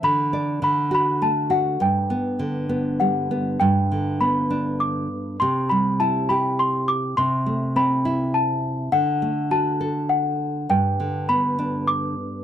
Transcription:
<<
  \new Staff \with { instrumentName = "Celesta" } { \time 3/4 \key g \major \tempo 4 = 102 b''4 b''8 b''8 a''8 fis''8 | g''2 fis''4 | g''4 b''4 d'''4 | c'''8 b''8 a''8 b''8 c'''8 d'''8 |
c'''4 b''4 a''4 | fis''4 a''4 fis''4 | g''4 b''4 d'''4 | }
  \new Staff \with { instrumentName = "Nylon-string guitar" } { \time 3/4 \key g \major d8 d''8 d8 fis'8 a8 fis'8 | g,8 b8 d8 b8 g8 b8 | g,8 d8 b8 d'4. | c8 g8 e'8 g'4. |
c8 a8 c'8 e'4. | d8 a8 fis'8 a'4. | g,8 d8 b8 d'4. | }
>>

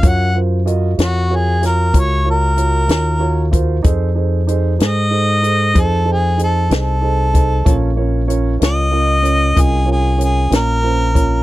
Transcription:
<<
  \new Staff \with { instrumentName = "Harmonica" } { \time 12/8 \key ges \lydian \tempo 4. = 63 ges''8 r4 ges'8 aes'8 bes'8 des''8 bes'2 r8 | r4. ees''4. a'8 gis'8 a'8 a'4.~ | a'8 r4 ees''4. aes'8 aes'8 aes'8 bes'4. | }
  \new Staff \with { instrumentName = "Grand piano" } { \time 12/8 \key ges \lydian <f' ges' bes' des''>8 <f' ges' bes' c''>8 <f' ges' bes' ees''>8 <f' ges' bes' des''>8 <f' ges' bes' des''>8 <f' ges' bes' des''>8 <f' ges' bes' des''>8 <f' ges' bes' des''>8 <f' ges' bes' des''>8 <f' ges' bes' des''>8 <f' ges' bes' des''>8 <f' ges' bes' c''>8 | <ees' gis' a' c''>8 <ees' gis' a' c''>8 <ees' gis' a' c''>8 <ees' gis' a' c''>8 <ees' gis' a' c''>8 <ees' gis' a' c''>8 <ees' gis' a' c''>8 <ees' gis' a' c''>8 <ees' gis' a' c''>8 <ees' gis' a' c''>8 <ees' gis' a' c''>8 <ees' gis' a' c''>8 | <des' f' bes' des''>8 <des' f' bes' des''>8 <des' f' bes' des''>8 <des' f' bes' des''>8 <des' f' bes' ees''>8 <des' f' bes' des''>8 <des' f' bes' ees''>8 <des' f' bes' des''>8 <des' f' bes' des''>8 <des' f' bes' des''>8 <des' f' bes' c''>8 <des' f' bes' des''>8 | }
  \new Staff \with { instrumentName = "Fingered electric bass" } { \clef bass \time 12/8 \key ges \lydian ges,4. f,4. des,4. ees,4. | f,4. gis,4. f,4. c,4. | bes,,4. des,4. c,4. bes,,4. | }
  \new DrumStaff \with { instrumentName = "Drums" } \drummode { \time 12/8 <hh bd>4 hh8 <hh sn>4 <hh sn>8 <hh bd>4 hh8 <hh sn>4 <hh bd>8 | <hh bd>4 hh8 <hh sn>4 hh8 <hh bd>4 hh8 <hh sn>4 <hh bd>8 | <hh bd>4 hh8 <hh sn>4 hh8 <hh bd>4 hh8 <hh sn>4 <hh bd>8 | }
>>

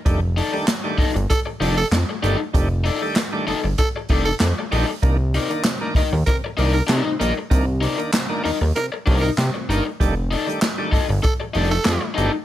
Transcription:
<<
  \new Staff \with { instrumentName = "Overdriven electric guitar" } { \time 4/4 \key f \mixolydian \tempo 4 = 97 r8 <ees' a' d''>8 r8 <ees' a' ees''>8 r8 <ees' a' d''>8 r8 <ees' a' ees''>8 | r8 <ees' a' d''>8 r8 <ees' a' ees''>8 r8 <ees' a' d''>8 r8 <ees' a' ees''>8 | r8 <ees' bes' d''>8 r8 <ees' bes' ees''>8 r8 <ees' bes' d''>8 <ees' bes' d''>8 <ees' bes' ees''>8 | r8 <ees' bes' d''>8 r8 <ees' bes' ees''>8 r8 <ees' bes' d''>8 r8 <ees' bes' ees''>8 |
r8 <ees' a' d''>8 r8 <ees' a' ees''>8 r8 <ees' a' d''>8 r8 <ees' a' ees''>8 | }
  \new Staff \with { instrumentName = "Tenor saxophone" } { \time 4/4 \key f \mixolydian r2 a'16 r8 a'16 r4 | r2 a'16 r8 a'16 r4 | r2 bes'16 r8 bes'16 r4 | r2 bes'16 r8 bes'16 r4 |
r2 a'16 r8 a'8. r8 | }
  \new Staff \with { instrumentName = "Tonewheel organ" } { \time 4/4 \key f \mixolydian <ees g a d'>16 r8 <ees g a d'>16 r16 <ees g a d'>16 <a d'>16 r8. <ees g a d'>16 <a d'>16 <a d'>16 r16 <ees g a d'>16 r16 | <ees g a d'>16 r8 <ees g a d'>16 r16 <ees g a d'>16 <a d'>16 r8. <ees g a d'>16 <a d'>16 <a d'>16 r16 <ees g a d'>16 r16 | <ees bes d'>16 r16 c16 <ees bes d'>16 c16 <ees bes d'>16 <bes d'>16 r16 c16 r16 <ees bes d'>16 <bes d'>16 <bes d'>16 c16 <ees bes d'>16 r16 | <ees bes d'>16 r16 c16 <ees bes d'>16 c16 <ees bes d'>16 <bes d'>16 r16 c16 r16 <ees bes d'>16 <bes d'>16 <bes d'>16 c16 <ees bes d'>16 r16 |
<ees g a d'>16 r8 <ees g a d'>16 r16 <ees g a d'>16 <a d'>16 r8. <ees g a d'>16 <a d'>16 <a d'>16 r16 <ees g a d'>16 r16 | }
  \new Staff \with { instrumentName = "Analog synth bass" } { \clef bass \time 4/4 \key f \mixolydian f,,8. r8. g,,16 g,,16 r8 f,,8 f,16 r16 g,,16 r16 | f,,8. r8. g,,16 g,,16 r8 f,,8 f,16 r16 bes,,16 r16 | c,8. r8. ees,16 ees,16 r8 c,8 c16 r16 bes,,16 r16 | c,8. r8. ees,16 ees,16 r8 c,8 c16 r16 g,,16 r16 |
f,,8. r8. g,,16 g,,16 r8 f,,8 f,16 r16 g,,16 r16 | }
  \new DrumStaff \with { instrumentName = "Drums" } \drummode { \time 4/4 <hh bd>8 hho8 <hc hh sn>8 <hho bd>16 hh16 <hh bd>8 hho8 <hc hh sn>8 hh8 | <hh bd>8 hho8 <hc hh sn>8 hho8 <hh bd>8 <hho bd>8 <hc hh sn>8 hho8 | <hh bd>8 hho16 hh16 <hc hh sn>8 <hho bd>8 <hh bd>8 hho8 <hc hh sn>8 hh8 | <hh bd>8 hho16 hh16 <hc hh sn>8 hho8 hh8 <hho bd>8 <hc hh sn>8 hh8 |
<hh bd>8 hho16 hh16 <hc hh sn>8 <hho bd>8 <hh bd>8 hho8 <hc hh sn>8 hh8 | }
>>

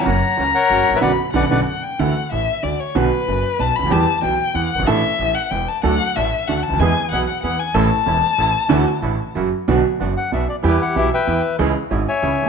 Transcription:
<<
  \new Staff \with { instrumentName = "Violin" } { \time 3/4 \key b \minor \tempo 4 = 188 ais''2. | b''4 fis''4 fis''8 g''8 | \key d \major fis''4 e''4 d''8 cis''8 | b'2 a''8 b''8 |
a''4 g''4 fis''4 | e''4. fis''8 g''8 a''8 | fis''4 e''4 fis''8 a''8 | gis''4 fis''8 fis''8 fis''8 gis''8 |
a''2.~ | a''2 r4 | \key e \dorian r2. | r2. |
r2. | }
  \new Staff \with { instrumentName = "Bandoneon" } { \time 3/4 \key b \minor << { r4. fis''4~ fis''16 e''16 | <b' d'' fis''>8 r8 <b' d'' fis''>8 <b' d'' fis''>8 r4 | \key d \major r2. | r2. |
r2. | r2. | r2. | r2. |
r2. | r2. | \key e \dorian r4. fis''8 e''8 d''8 | b'8 fis''8 e''8 g''4 r8 |
r4. gis''4. | } \\ { <cis'' fis''>4~ <cis'' fis''>16 r16 <ais' cis''>4~ <ais' cis''>16 b'16 | r2. | r2. | r2. |
r2. | r2. | r2. | r2. |
r2. | r2. | r2. | <e' g'>4. <b' e''>4. |
r4. <cis'' e''>4. | } >> }
  \new Staff \with { instrumentName = "Bandoneon" } { \time 3/4 \key b \minor <ais cis' fis'>8 r8 <ais cis' fis'>8 r8 <ais cis' fis'>8 r8 | <b d' fis'>8 r8 <b d' fis'>8 <b d' fis'>8 r4 | \key d \major r2. | r2. |
r2. | r2. | <a d' fis'>8 r8 <a d' fis'>8 r8 <a d' fis'>8 r8 | <b e' gis'>8 r8 <b e' gis'>8 r8 <b e' gis'>8 r8 |
<cis' e' a'>8 r8 <cis' e' a'>8 r8 <cis' e' a'>8 r8 | <d' e' fis'>8 r8 <d' e' fis'>8 r8 <ais e' fis'>8 r8 | \key e \dorian <b d' fis'>8 r8 <b d' fis'>8 r8 <b d' fis'>8 r8 | <b e' g'>8 r8 <b e' g'>8 r8 <b e' g'>8 r8 |
<cis' e' gis'>8 r8 <cis' e' gis'>8 r8 <cis' e' gis'>8 r8 | }
  \new Staff \with { instrumentName = "Upright piano" } { \clef bass \time 3/4 \key b \minor <fis, cis fis ais fis'>8 r8 <cis, cis>8 r8 <fis, fis>8 r32 gis,,32 a,,32 ais,,32 | <fis, b, d>8 r8 <fis, b, d>8 <fis, b, d>8 r4 | \key d \major <d, d e a e'>8 r8 <a,, a,>8 r8 <d, d>8 r8 | <b,, b, d fis b fis'>8 r8 <fis,, fis,>8 r8 <b,, b,>8 r32 cis,32 d,32 ees,32 |
<e, e g b g'>8 r8 <b,, b,>8 r8 <e, e>8 r32 fis,,32 g,,32 gis,,32 | <a,, a, e a d' a'>8 r8 <a,, a,>8 r8 <e,, e,>8 r8 | <d, d fis a d' a'>8 r8 <a,, a,>8 r8 <d, d>8 r32 cis,32 d,32 ees,32 | <e, e gis b gis'>8 r8 <b,, b,>8 r8 <e, e>8 r8 |
<a,, a, e a cis' a'>8 r8 <e,, e,>8 r8 <a,, a,>8 r8 | <d, d e a d' fis'>8 r8 <a,, a,>8 r8 <fis, fis>8 r8 | \key e \dorian <b,, b, d fis b fis'>8 r8 <fis,, fis,>8 r8 <b,, b,>8 r8 | <e, e g b g'>8 r8 <b,, b,>8 r8 <e, e>8 r8 |
<cis, cis e gis cis' gis'>8 r8 <gis,, gis,>8 r8 <cis, cis>8 r32 dis,32 r16 | }
  \new Staff \with { instrumentName = "Upright bass" } { \clef bass \time 3/4 \key b \minor fis,,16. r8 r32 cis,16. r8 r32 fis,,16. r16 gis,,32 a,,32 ais,,32 | b,,16. r8 r32 b,,16. r32 b,,16. r4 r32 | \key d \major d,16. r8 r32 a,,16. r8 r32 d,16. r8 r32 | b,,16. r8 r32 fis,,16. r8 r32 b,,16. r16 cis,32 d,32 ees,32 |
e,16. r8 r32 b,,16. r8 r32 e,16. r16 fis,,32 g,,32 gis,,32 | a,,16. r8 r32 a,,16. r8 r32 e,,16. r8 r32 | d,16. r8 r32 a,,16. r8 r32 d,16. r16 cis,32 d,32 ees,32 | e,16. r8 r32 b,,16. r8 r32 e,16. r8 r32 |
a,,16. r8 r32 e,,16. r8 r32 a,,16. r8 r32 | d,16. r8 r32 a,,16. r8 r32 fis,,16. r8 r32 | \key e \dorian b,,16. r8 r32 fis,,16. r8 r32 b,,16. r8 r32 | e,16. r8 r32 b,,16. r8 r32 e,16. r8 r32 |
cis,16. r8 r32 gis,,16. r8 r32 cis,16. r8 r32 | }
>>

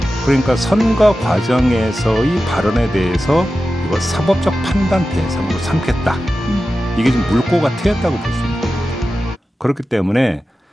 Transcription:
<<
  \new Staff \with { instrumentName = "Clean electric guitar" } { \time 4/4 \key bes \major \tempo 4 = 77 bes'4 c''8. bes'16 bes'8 f''16 d''4~ d''16 | c''4 d''8. c''16 c''4 ees''8. r16 | d''4 ees''8 f''8 g''8 d''16 bes'4~ bes'16 | }
  \new Staff \with { instrumentName = "Distorted electric guitar" } { \clef bass \time 4/4 \key bes \major <bes, f bes>4 <bes, f bes>8 <f bes>8 <bes, f bes>8 <f bes>8 <bes, f bes>4 | <f, c f>4 <f, c f>8 <c f>8 <f, c f>8 <c f>8 <f, c f>4 | <bes, f bes>4 <bes, f bes>8 <f bes>8 <bes, f bes>8 <f bes>8 <bes, f bes>4 | }
  \new Staff \with { instrumentName = "Picked electric bass" } { \clef bass \time 4/4 \key bes \major bes,,8 bes,,8 bes,,8 bes,8 f,8 bes,,8 f,,8 bes,,8 | f,,8 f,,8 f,,8 f,,8 f,,8 f,,8 f,,8 f,,8 | bes,,8 bes,,8 bes,,8 bes,8 f,8 bes,,8 f,,8 bes,,8 | }
  \new DrumStaff \with { instrumentName = "Drums" } \drummode { \time 4/4 <cymc bd>4 <hho sn>8 sn8 <hho bd>4 <hho sn>8 bd8 | <hho bd>4 <hho sn>4 <hho bd>4 <hho sn>8 bd8 | <hho bd>4 <hho sn>4 <hho bd>4 <hho sn>8 bd8 | }
>>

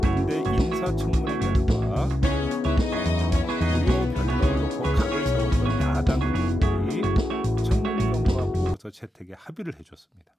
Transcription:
<<
  \new Staff \with { instrumentName = "String section" } { \time 4/4 \key cis \minor \tempo 4 = 109 r1 | <cis' cis''>8 r16 <e' e''>16 <dis' dis''>4 <cis' cis''>16 <e' e''>16 <dis' dis''>8 <cis' cis''>16 <b b'>16 <b b'>16 <b b'>16 | <cis' cis''>8 r16 <b b'>16 <cis' cis''>4. r4. | r1 | }
  \new Staff \with { instrumentName = "Clean electric guitar" } { \time 4/4 \key cis \minor <a e' fis' cis''>16 r8 <a e' fis' cis''>16 r16 <a e' fis' cis''>16 r8. <a e' fis' cis''>16 <a e' fis' cis''>16 r4 r16 | <b e' gis' cis''>16 r8 <b e' gis' cis''>16 r16 <b e' gis' cis''>16 r8. <b e' gis' cis''>16 <b e' gis' cis''>16 r16 <b e' gis' cis''>16 r8 <b e' gis' cis''>16 | <b e' gis' cis''>16 r8 <b e' gis' cis''>16 r16 <b e' gis' cis''>16 r8. <b e' gis' cis''>16 <b e' gis' cis''>16 r8 <b e' gis' cis''>16 <b e' gis' cis''>16 r16 | <a e' fis' cis''>16 r8 <a e' fis' cis''>16 r16 <a e' fis' cis''>16 r8. <a e' fis' cis''>16 <a e' fis' cis''>16 r4 r16 | }
  \new Staff \with { instrumentName = "Tine electric piano" } { \time 4/4 \key cis \minor <a cis' e' fis'>1 | <b dis' e' g' gis'>1 | <b dis' e' gis'>2. <b dis' e' fis'>4 | <a cis' e' gis'>1 | }
  \new Staff \with { instrumentName = "French horn section" } { \time 4/4 \key cis \minor <e a fis'>1 | <cis e b>1~ | <cis e b>1 | <e a fis'>1 | }
  \new Staff \with { instrumentName = "Fingered electric bass" } { \clef bass \time 4/4 \key cis \minor fis,,8 r16 fis,,16 r8 gis,,8 r8 fis,,8 a,,8 bis,,8 | cis,8 r16 cis,16 r8 e,8. r16 e,8 b,,8 bis,,8 | cis,8 r16 cis,16 r8 b,,8 gis,,8 cis,8 cis,8 eis,,8 | fis,,8 r16 fis,,16 r8 a,,8. r16 a,,8 fis,,8 eis,,8 | }
  \new DrumStaff \with { instrumentName = "Drums" } \drummode { \time 4/4 <hh bd>16 hh16 hh16 hh16 <bd sn>16 hh16 hh16 hh16 <hh bd>16 hh16 hh16 <hh bd>16 <bd sn>8 hho16 hh16 | <hh bd>8 hh16 hh16 <bd sn>8 hh16 hh16 <hh bd>16 sn16 hh16 hh16 <bd sn>16 hh16 hho16 hh16 | <hh bd>16 hh16 hh16 hh16 <bd sn>16 hh16 hh16 hh16 <hh bd>16 sn16 hh16 hh16 <bd sn>16 hh16 hho16 hh16 | <hh bd>8 hh16 hh16 <bd sn>8 hh16 hh16 <hh bd>8 hh16 hh16 <bd sn>16 hh16 hho16 hh16 | }
>>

